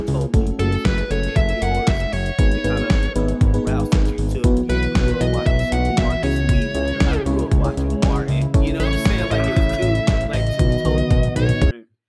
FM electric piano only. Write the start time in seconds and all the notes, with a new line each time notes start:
Already playing: G#3 C#4 E4 G#4
0.34 A3 C#4 F#4 A4
0.59 A3 C#4 F#4 G#4
1.10 A3 C#4 F#4 A4
2.39 B3 D#4 G#4 B4
2.64 B3 D#4 G#4 B4
3.16 B3 D#4 G#4 B4
3.54 B3 D#4 G#4 B4
4.44 B3 E4 F#4 B4
4.70 B3 E4 F#4 B4
5.21 B3 E4 F#4 B4
6.23 C#4 E4 G#4 C#5
6.75 C#4 E4 G#4 C#5
7.26 C#4 E4 G#4 C#5
7.65 C#4 E4 G#4 C#5
8.54 C#4 E4 A4 C#5
8.80 C#4 E4 A4 C#5
9.31 C#4 E4 A4 C#5
10.59 B3 D#4 F#4 B4
10.85 B3 D#4 F#4 B4
11.36 B3 D#4 F#4 B4
11.62 C#4 E4 G#4 C#5